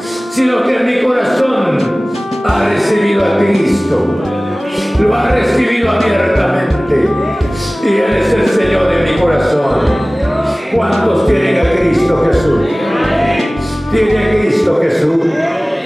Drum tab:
CC |--------------|x-------------|--------------|--------------|
HH |--------------|--x-x-x-x-x-x-|x-x-x-x-x-x-x-|x-x-x-x-x-x-x-|
SD |----------o-oo|------o-------|------o-o-o---|------o-------|
BD |--------------|o-------------|o-o-----o-o---|o-------------|

CC |--------------|--------------|
HH |x-x-x-x-x-x-x-|x-x-x-x-x-x-x-|
SD |------o-------|------o-------|
BD |o-o-----o-o---|o-------------|